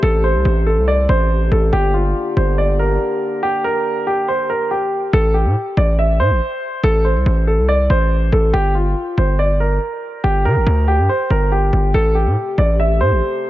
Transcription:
Already playing: C3 A3 G4
0.03 A1 A4
0.24 C5
0.34 C2
0.45 A1
0.67 A4
0.77 C2
0.88 D5
1.09 A1 C5
1.51 A1 A4
1.73 G1 D3 A#3 G4
1.94 F4
2.37 G1 C5
2.58 D5
2.79 A#4
3.43 G4
3.64 A#4
4.07 G4
4.28 C5
4.50 A#4
4.71 G4
5.13 A1 A4
5.34 G4
5.45 A2
5.77 A1 D5
5.99 E5
6.20 A2 C5
6.30 A1
6.83 A1 A4
7.05 C5
7.15 C2
7.26 A1
7.47 A4
7.58 C2
7.69 D5
7.90 A1 C5
8.32 A1 A4
8.53 G1 G4
8.75 F4
9.18 G1 C5
9.39 D5
9.60 A#4
10.24 G1 G4
10.45 D3 A#4
10.56 G1
10.67 D2
10.88 G4
10.98 G2
11.09 C5
11.30 G1 A#4
11.52 G4
11.73 G1
11.94 A1 C3 A3 G4 A4
12.15 G4
12.26 A2
12.58 A1 D5
12.80 E5
13.01 A2 C5
13.11 A1

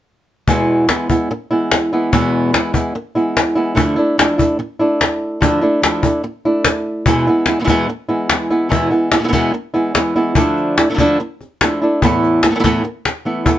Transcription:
0.48 E2 B2 E3 G#3 B3 E4, cajon bass
0.88 E3 G#3 B3 E4, cajon slap
1.10 E3 G#3 B3 E4, cajon bass
1.31 muted nylon-string guitar stroke
1.51 E3 G#3 B3 E4
1.71 cajon slap
1.93 E3 G#3 B3 E4
2.12 E2 B2 E3 G#3 B3 E4, cajon bass
2.53 E3 G#3 B3 E4, cajon slap
2.74 E3 G#3 B3 E4, cajon bass
2.95 muted nylon-string guitar stroke
3.15 E3 G#3 B3 E4, cajon slap
3.37 cajon slap
3.55 E3 G#3 B3 E4
3.75 D3 F3 A3 D4 E4, cajon bass
3.96 A3 D4 E4, cajon slap
4.18 F3 A3 D4 E4, cajon slap
4.38 A3 D4 E4, cajon bass
4.59 muted nylon-string guitar stroke
4.79 A3 D4 E4
5.01 cajon slap
5.41 D3 F3 A3 D4 E4, cajon bass
5.61 A3 D4 E4, cajon slap
5.82 F3 A3 D4 E4, cajon slap
6.02 A3 D4 E4, cajon bass
6.24 muted nylon-string guitar stroke
6.45 A3 D4 E4, cajon slap
6.65 cajon slap
7.06 E2 B2 E3 G#3 B3 E4, cajon bass
7.27 E3 G#3 B3 E4, cajon slap
7.46 G#3 B3 E4, cajon slap
7.50 E3
7.60 B2 E3 G#3 B3 E4
7.64 B2 E3 G#3 B3 E4, cajon bass
7.69 E2 B2 E3 G#3 B3 E4
7.89 muted nylon-string guitar stroke
8.09 E3 G#3 B3 E4
8.29 E3 G#3 B3 E4, cajon slap
8.50 E3 G#3 B3 E4, cajon slap
8.69 E2 B2 E3 G#3 B3 E4, cajon bass
8.90 E3 G#3 B3 E4, cajon slap
9.12 E3 G#3 B3 E4, cajon slap
9.19 B2 E3 G#3 B3 E4
9.23 B2 E3 G#3 B3 E4
9.28 B2 E3 G#3 B3 E4
9.32 E2 B2 E3 G#3 B3 E4, cajon bass
9.54 muted nylon-string guitar stroke
9.74 E3 G#3 B3 E4, cajon slap
9.94 E3 G#3 B3 E4, cajon slap
10.16 E3 G#3 B3 E4, cajon slap
10.35 D3 F3 A3 D4 E4, cajon bass
10.57 cajon slap
10.77 A3 D4 E4, cajon slap
10.90 F3 A3 D4 E4
10.94 F3 A3 D4 E4
10.98 D3 F3 A3 D4 E4, cajon bass
11.20 muted nylon-string guitar stroke
11.41 cajon slap
11.61 F3 A3 D4 E4, cajon slap
11.82 A3 D4 E4
12.02 E2 A2 E3 A3 B3 E4, cajon bass
12.23 cajon slap
12.43 E3 A3 B3 E4, cajon slap
12.50 A2 E3 A3 B3 E4
12.55 A2 E3 A3 B3 E4
12.59 A2 E3 A3 B3 E4
12.64 E2 A2 E3 A3 B3 E4, cajon bass
12.84 muted nylon-string guitar stroke
13.05 cajon slap
13.25 E3 A3 B3 E4
13.46 E3 A3 B3 E4, cajon bass

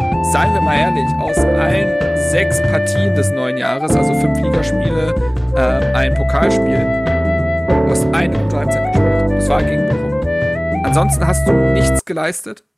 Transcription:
Already playing: C4 D4 F4 C5
0.01 G5
0.12 E2 A5, cajon slap, shaker
0.31 shaker
0.43 cajon bass, cajon slap, shaker
0.62 high conga, shaker
0.75 D#2, cajon slap, shaker
0.94 shaker
1.06 cajon slap, low conga, shaker
1.25 D5, muted upright bass stroke, shaker
1.37 D2 D4 E4 F4 A#4, cajon slap, shaker
1.47 C5
1.56 shaker
1.69 cajon bass, shaker
1.88 muted upright bass stroke, shaker
2.00 E2, cajon slap, shaker
2.20 shaker
2.33 cajon slap, low conga, shaker
2.51 cajon bass, shaker
2.64 G2, cajon bass, shaker
2.83 shaker
2.95 cajon bass, cajon slap, shaker
3.15 high conga, shaker
3.61 E5
3.80 G5
3.88 D2 E3 C4 D4 A4 F5, cajon bass, shaker
3.95 F3
4.08 cajon slap, shaker
4.22 E5, cajon slap, shaker
4.41 C5, shaker
4.53 A1 D5, cajon slap, shaker
4.72 high conga, shaker
4.84 cajon bass, low conga, shaker
4.89 B4
5.03 cajon slap, shaker
5.07 C5
5.16 B1 B4, cajon slap, shaker
5.35 cajon bass, shaker
5.48 C5, cajon slap, shaker
5.67 D5, high conga, shaker
5.79 C2, cajon slap, shaker
5.98 shaker
6.11 E5, cajon slap, low conga, shaker
6.30 shaker
6.41 A1 G3 C4 E4 A4, cajon slap, shaker
6.62 cajon slap, shaker
6.74 cajon bass, shaker
6.93 shaker
7.06 E2, cajon slap, shaker
7.25 high conga, shaker
7.38 cajon slap, low conga, shaker
7.56 cajon slap, shaker
7.68 D2 F#3 C4 D4 A4, cajon bass, shaker
7.89 cajon bass, shaker
8.01 cajon bass, cajon slap, shaker
8.20 high conga, shaker
8.32 G#1, cajon slap, shaker
8.52 shaker
8.65 E5, cajon slap, low conga, shaker
8.83 F#5, shaker
8.94 G1 G3 D4 E4 A#4 E5, cajon bass, shaker
9.04 B4
9.15 shaker
9.27 D5, cajon slap, shaker
9.47 C5, shaker
9.59 D2 D5, cajon slap, shaker
9.78 high conga, shaker
9.90 B4, cajon bass, low conga, shaker
10.08 C5, cajon slap, shaker
10.22 E2 D5, cajon slap, shaker
10.40 cajon bass, shaker
10.53 E5, cajon slap, shaker
10.72 G5, high conga, shaker
10.84 C#2, cajon slap, shaker
11.04 shaker
11.12 D#5
11.16 E5, cajon slap, low conga, shaker
11.36 shaker
11.46 C2 G3 C4 E4 A#4, cajon slap, shaker
11.67 cajon slap, shaker
11.80 cajon bass, shaker

